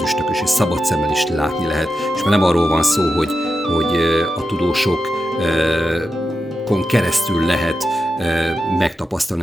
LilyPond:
<<
  \new Staff \with { instrumentName = "Tin whistle" } { \time 3/4 \key a \dorian \tempo 4 = 81 a''8 c'''8 a''8 r8 c'''8 c'''8 | d'''8 d'''8 e'''8 e'''8 d'''4 | c'''2 r4 | c'''4. a''8 g''8 a''8 | }
  \new Staff \with { instrumentName = "Steel-string acoustic guitar" } { \time 3/4 \key a \dorian <d, fis'>16 c'16 fis'16 c'16 a16 c'16 <d, fis'>16 c'16 fis'16 c'16 a16 c'16 | <g, d'>16 b16 d'16 b16 a16 b16 <g, d'>16 b16 d'16 b16 a16 b16 | <a, g'>16 c'16 g'16 c'16 a16 c'16 <a, g'>16 c'16 g'16 c'16 a16 c'16 | a,8 g8 c'8 g8 g'8 g8 | }
>>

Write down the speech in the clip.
üstökös, és szabad szemmel is látni lehet, és már nem arról van szó, hogy, hogy a tudósok kon keresztül lehet megtapasztalni